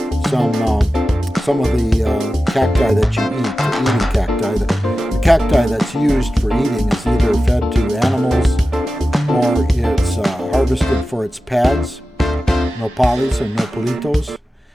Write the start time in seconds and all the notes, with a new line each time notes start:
Already playing: C4 D4 F4 A4
0.00 A4
0.11 D2, muted clean electric guitar stroke, closed hi-hat
0.25 D3, muted clean electric guitar stroke, snare, clap
0.39 C4 D4 F4 A4 D5
0.53 C4 F4 A4 D5, closed hi-hat
0.67 D2, muted clean electric guitar stroke, closed hi-hat
0.81 D2, muted clean electric guitar stroke, kick, closed hi-hat
0.94 C4 D4 F4 A4 D5, closed hi-hat
1.08 F2 C4 F4 A4 D5, kick, closed hi-hat
1.22 muted clean electric guitar stroke, closed hi-hat
1.36 snare, clap
1.50 C4 D4 F4 A4, muted clean electric guitar stroke
1.64 C2 C4 F4 A4 D5, closed hi-hat
1.78 muted clean electric guitar stroke, closed hi-hat
1.92 D2, muted clean electric guitar stroke, kick, closed hi-hat
2.05 C4 D4 F4 G4 A4 D5
2.19 C4 F4 A4 D5, closed hi-hat
2.33 D2, muted clean electric guitar stroke, closed hi-hat
2.47 muted clean electric guitar stroke, snare, clap
2.61 F2 C4 D4 F4 A4 D5
2.75 A3 C4 F4 A4 C5 D5, kick, closed hi-hat
2.89 G2, muted clean electric guitar stroke, closed hi-hat
3.03 A2, muted clean electric guitar stroke, kick, clap
3.17 A3 C4 D4 F4 A4 C5 D5
3.31 C4 F4 A4 D5
3.45 muted clean electric guitar stroke, clap
3.59 D3 A3 F4 C5, clap
3.72 C4 D4 F4 A4, muted clean electric guitar stroke, clap
3.86 A2 C4 F4 A4 D5, clap
4.00 F1, muted clean electric guitar stroke, clap
4.14 G1, muted clean electric guitar stroke, kick, closed hi-hat
4.28 A#3 D4 F4 A4 D5
4.42 A#3 F4 A4 D5, closed hi-hat
4.56 G1, muted clean electric guitar stroke, closed hi-hat
4.70 G2, muted clean electric guitar stroke, snare, clap
4.84 A#3 D4 F4 A4 C5 D5
4.97 A#3 F4 A4 D5, closed hi-hat
5.11 G1, muted clean electric guitar stroke, closed hi-hat
5.25 G1, muted clean electric guitar stroke, kick, closed hi-hat
5.39 A#3 D4 F4 A4 D5, closed hi-hat
5.53 A#1 A#3 F4 A4 D5, kick, closed hi-hat
5.67 muted clean electric guitar stroke, closed hi-hat
5.81 snare, clap
5.95 A#3 D4 F4 A4, muted clean electric guitar stroke
6.09 F1 A#3 F4 A4 D5, closed hi-hat
6.23 muted clean electric guitar stroke, closed hi-hat
6.37 G1, muted clean electric guitar stroke, kick, closed hi-hat
6.50 A#3 D4 F4 A4 D5
6.64 A#3 F4 A4 D5, closed hi-hat
6.78 G1, closed hi-hat
6.92 muted clean electric guitar stroke, snare, clap
7.06 A#1 A#3 D4 F4 A4 D5
7.20 A#3 F4 A4 D5, kick, closed hi-hat
7.33 C2, muted clean electric guitar stroke, closed hi-hat
7.48 D2, kick, closed hi-hat
7.61 A#3 D4 F4 A4, muted clean electric guitar stroke
7.75 A#3 F4 A4 D5, kick, closed hi-hat
7.89 muted clean electric guitar stroke, closed hi-hat
8.03 G2 F5, snare, clap
8.17 A#3 D4 F4 A4, muted clean electric guitar stroke, closed hi-hat
8.31 D2 C4 D4 F4 A4 D5 G5, closed hi-hat
8.45 C2, muted clean electric guitar stroke, kick, closed hi-hat
8.59 D2, muted clean electric guitar stroke, kick, closed hi-hat
8.72 C4 D4 F4 A4 D5, closed hi-hat
8.86 C4 F4 A4 D5, closed hi-hat
9.00 D2, muted clean electric guitar stroke, closed hi-hat
9.14 D3, muted clean electric guitar stroke, snare, clap
9.28 C4 D4 F4 A4 D5
9.42 C4 F4 A4 D5, closed hi-hat
9.56 D2, muted clean electric guitar stroke, closed hi-hat
9.70 D2, muted clean electric guitar stroke, kick, closed hi-hat
9.84 C4 D4 F4 A4 D5
9.98 F2 C4 F4 A4 D5, kick, closed hi-hat
10.12 muted clean electric guitar stroke, closed hi-hat
10.25 snare, clap
10.39 C4 D4 F4 A4, muted clean electric guitar stroke
10.53 C2 C4 F4 A4 D5, closed hi-hat
10.67 muted clean electric guitar stroke, closed hi-hat
10.81 D2 A3 C4 D4 F4 A4 C5 D5, kick, snare, crash
10.88 F4
11.64 D2 A3 C4 D4 F4 A4 C5 D5, kick, snare
12.20 D2 A3 C4 D4 F4 A4 C5 D5, kick, snare
12.47 D2 A3 C4 D4 F4 A4 C5 D5, kick, snare, crash
13.03 muted clean electric guitar stroke, kick, crash
13.17 A#3 F4 A4 D5
13.31 A#3 F4 A4 D5, kick, closed hi-hat
13.45 muted clean electric guitar stroke
13.59 muted clean electric guitar stroke, snare, clap, closed hi-hat
13.72 A#3 F4 A4 D5
13.86 A#3 F4 A4 D5, closed hi-hat
14.00 muted clean electric guitar stroke
14.14 muted clean electric guitar stroke, kick, closed hi-hat
14.28 A#3 F4 A4 D5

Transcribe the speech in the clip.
some um, some of the uh, cacti that you eat, the eating cacti. The, the cacti that's used for eating is either fed to animals or it's uh, harvested for its pads, nopales or nopalitos,